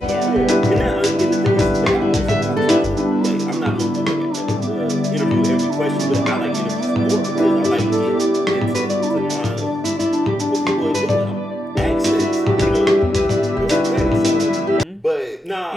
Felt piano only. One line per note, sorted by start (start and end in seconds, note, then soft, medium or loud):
0.00 0.47 G3 loud
0.00 0.48 D4 medium
0.00 0.49 E4 medium
0.00 0.49 B4 loud
0.47 0.72 G3 medium
0.47 0.73 D4 medium
0.47 0.73 E4 medium
0.47 0.73 B4 loud
0.74 1.55 G3 medium
0.74 1.55 D4 medium
0.74 1.56 E4 medium
0.78 1.57 B4 medium
1.57 2.65 G3 medium
1.57 2.65 D4 medium
1.57 2.66 E4 medium
1.57 2.67 B4 loud
2.68 2.93 G3 medium
2.68 2.93 D4 medium
2.68 2.93 E4 medium
2.68 2.94 B4 medium
2.95 7.33 G3 medium
2.95 7.33 D4 medium
2.95 7.34 E4 medium
2.99 7.35 B4 medium
7.35 11.21 G3 medium
7.35 11.22 D4 medium
7.35 11.23 E4 medium
7.39 11.23 B4 medium
11.75 12.56 G3 medium
11.75 12.56 D4 medium
11.75 12.57 E4 medium
11.79 12.58 B4 medium
12.58 13.66 G3 loud
12.58 13.66 D4 medium
12.58 13.67 E4 medium
12.58 13.68 B4 loud
13.69 13.94 G3 medium
13.69 13.94 D4 medium
13.69 13.95 E4 medium
13.69 13.95 B4 loud
13.95 14.76 G3 medium
13.95 14.76 D4 medium
13.95 14.77 E4 medium
14.00 14.78 B4 medium
14.78 14.83 G3 medium
14.78 14.83 D4 medium